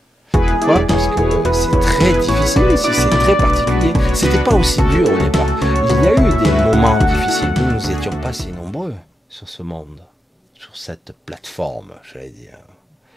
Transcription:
0.34 E1 E3 B3 E4 F#4 G#4 B4, kick, closed hi-hat
0.48 closed hi-hat
0.62 B3 E4 G#4 D5, closed hi-hat
0.76 E1, closed hi-hat
0.89 E1 B3 E4 G#4 C#5, snare, closed hi-hat
1.03 closed hi-hat
1.17 E1 B3 E4 G#4 C#5, closed hi-hat
1.31 closed hi-hat
1.45 E1 B3 E4 F#4 G#4 B4, closed hi-hat
1.59 closed hi-hat
1.73 E1 B3 E4 G#4 C#5, kick, closed hi-hat
1.87 E4, closed hi-hat
2.00 F#1 B3 E4 G#4 B4, snare, closed hi-hat
2.14 closed hi-hat
2.28 A1 B3 E4 G#4 B4 C#5, closed hi-hat
2.42 closed hi-hat
2.56 B1 A3 B3 D4 F#4 B4 D5, kick, closed hi-hat
2.70 closed hi-hat
2.84 B3 D4 E4 F#4 B4 D5, closed hi-hat
2.98 B1, closed hi-hat
3.12 B1 B3 D4 E4 F#4 B4, snare, closed hi-hat
3.26 closed hi-hat
3.39 B1 B3 D4 F#4 B4, kick, closed hi-hat
3.53 closed hi-hat
3.67 B1 B3 D4 F#4 B4, closed hi-hat
3.81 closed hi-hat
3.95 B1 B3 D4 F#4 C#5, kick, closed hi-hat
4.09 D4, closed hi-hat
4.23 C#2 B3 D4 F#4 B4, snare, closed hi-hat
4.36 closed hi-hat
4.50 B1 B3 D4 F#4 B4, kick, closed hi-hat
4.64 closed hi-hat
4.78 C#2 F#3 A3 C#4 F#4 A4, kick, closed hi-hat
4.92 closed hi-hat
5.06 A3 C#4 E4 F#4 A4, closed hi-hat
5.20 C#2, closed hi-hat
5.34 C#2 A3 C#4 E4 F#4 A4, snare, closed hi-hat
5.48 closed hi-hat
5.62 C#2 A3 C#4 F#4 A4 C#5, closed hi-hat
5.76 closed hi-hat
5.89 C#2 A3 C#4 F#4 B4, closed hi-hat
6.03 closed hi-hat
6.17 C#2 A3 C#4 E4 F#4 A4 E5, kick, closed hi-hat
6.31 E4, closed hi-hat
6.45 D2 A3 C#4 F#4 G#4 B4, snare, closed hi-hat
6.59 closed hi-hat
6.73 C#2 A3 C#4 E4 F#4 G#4 F#5, closed hi-hat
6.87 closed hi-hat
7.00 D2 D3 A3 B3 D4 F#4 A4, kick, closed hi-hat
7.15 closed hi-hat
7.28 A3 D4 E4 F#4 A4, closed hi-hat
7.42 D2, closed hi-hat
7.56 D2 A3 D4 E4 F#4 A4, snare, closed hi-hat
7.70 closed hi-hat
7.84 D2 A3 D4 F#4 G#4, closed hi-hat
7.98 closed hi-hat
8.12 D2 A3 D4 F#4 A4, closed hi-hat
8.26 closed hi-hat
8.39 D2 A3 D4 E4 F#4 A4, kick, closed hi-hat
8.53 E4, closed hi-hat
8.67 E2 A3 D4 F#4 A4, snare, closed hi-hat
8.81 snare, closed hi-hat
8.95 C#2 A3 D4 F#4 A4, snare, closed hi-hat
9.09 snare, closed hi-hat

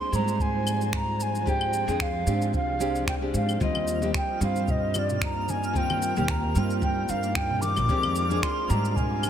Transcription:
Already playing: F3 D4 F4 G#4 C5 C6
0.12 G#2 G3 G#3 C4 D4 A#5, shaker
0.28 shaker
0.39 G#5, kick, shaker
0.67 claves, shaker
0.81 shaker
0.93 A#5, finger snap, kick, shaker
1.20 G#5, shaker
1.35 shaker
1.46 G#3 C4 D4 G4 G5, kick, shaker
1.61 claves
1.73 shaker
1.87 F2 G#3 C4 D4 G#4, shaker
2.00 F5, finger snap, kick, shaker
2.25 G#2 G#3 C4 D4 G4, shaker
2.42 shaker
2.53 C2 F5, kick, shaker
2.79 G#3 C4 D4 G4, shaker
2.95 shaker
3.07 G5, finger snap, kick, shaker
3.21 G#3 C4 D4 G4
3.34 G#2 F5, shaker
3.49 claves, shaker
3.60 D#2 G3 A#3 C4 D#4 F4 A#4 D#5 F6, kick, muted conga, high conga, shaker
3.75 high conga, claves
3.87 shaker
4.02 G3 A#3 C4 G4, muted conga, shaker
4.14 G5, finger snap, kick, shaker
4.40 G2 G3 A#3 C4 F4 F5, shaker
4.56 muted conga, shaker
4.68 D#5, kick, low conga, shaker
4.94 muted conga, claves, shaker
4.98 D5
5.09 low conga, shaker
5.21 A#5, finger snap, kick, shaker
5.49 G#5, muted conga, high conga, shaker
5.64 shaker
5.73 G3 A#3 C4 F4 D5 G5, kick, high conga, shaker
5.90 muted conga, high conga, claves
6.02 shaker
6.16 D#2 G3 A#3 C4 G4, low conga, shaker
6.28 A#5, finger snap, kick, shaker
6.44 muted conga
6.54 G2 G3 A#3 C4 F4, shaker
6.70 shaker
6.82 G5, kick, muted conga, shaker
7.09 G2 F5, shaker
7.23 shaker
7.35 G5, finger snap, kick, muted conga, shaker
7.50 low conga
7.61 D6, high conga, shaker
7.76 A#1, muted conga, claves, shaker
7.88 F2 F3 G#3 C4 D4 G4 C5, kick, high conga, shaker
8.03 high conga, claves
8.15 shaker
8.30 G#3 C4 D4 G#4, muted conga, shaker
8.42 C6, finger snap, kick, shaker
8.68 G#2 G3 G#3 C4 D4 A#5, muted conga, shaker
8.85 shaker
8.92 G#5 A#5, kick
8.96 low conga, shaker
9.23 muted conga, claves, shaker

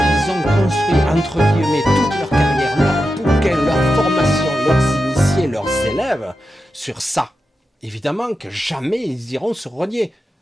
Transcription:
Already playing: D2 D3 F3 G#3 D4 F4 G#4
0.00 G#4 G#5
0.22 G4 G5
0.44 G#1 G#2 F3 G#3 D4 F4 G#4 F5
0.71 G#4 G#5
0.91 D2 D3 F3 G#3 D4 F4 G#4 G5
0.95 G4
1.16 F4 F5
1.38 G#1 G#2 F3 G#3 D4 F4 G#4 G#5
1.63 A#4 A#5
1.85 G1 G2 D3 G3 B3 D4 G4 B4 B5
2.11 G4 G5
2.31 D2 D3 G3 B3 D4 G4 G#4 G#5
2.57 G4 G5
2.78 G1 G2 D3 G3 B3 D4 F4 G4 F5
3.02 D#4 D#5
3.24 D2 D3 G3 B3 D4 G4 D5
3.29 D4
3.50 A#1 D#4 D#5
3.56 A1
3.60 A#1
3.67 B1
3.73 C2 C3 D#3 G3 C4 D#4 G4
4.20 G1 G2 D#3 G3 C4 D#4 G4
4.67 C2 C3 D#3 G3 C4 D#4 G4
5.15 G1 G2 D3 G3 B3 F4 G4
5.63 C2 G3 C4 E4 G4 C5 C6

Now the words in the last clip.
Ils ont construit, entre guillemets, toute leur carrière, leurs bouquins, leur formation, leurs initiés, leurs élèves sur ça. Évidemment que jamais ils iront se renier.